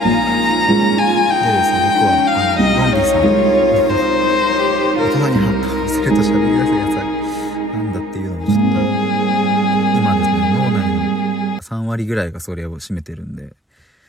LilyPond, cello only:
\new Staff \with { instrumentName = "Cello" } { \time 4/4 \key aes \major \tempo 4 = 81 ees'4 des'8 f'8 ees'4 des'8 ees'8~ | ees'4 f'4 ees'4 g'8 f'8 | ees'2.~ ees'8 r8 | g1 | }